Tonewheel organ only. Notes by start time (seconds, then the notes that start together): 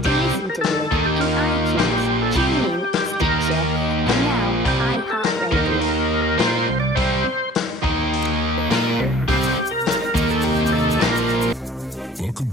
0.06 G4
0.50 A#4
0.61 A4
1.06 G4
1.21 F4
1.79 G4
2.22 A4
2.37 G4
3.23 A#4
4.68 G4
5.10 A4
5.23 A#4
5.66 C5
5.80 A#4
6.22 A#4
6.38 C5
6.80 D5
6.95 C5
9.28 G4
9.71 A#4
10.31 A4
10.43 G4
10.72 A4
11.02 A#4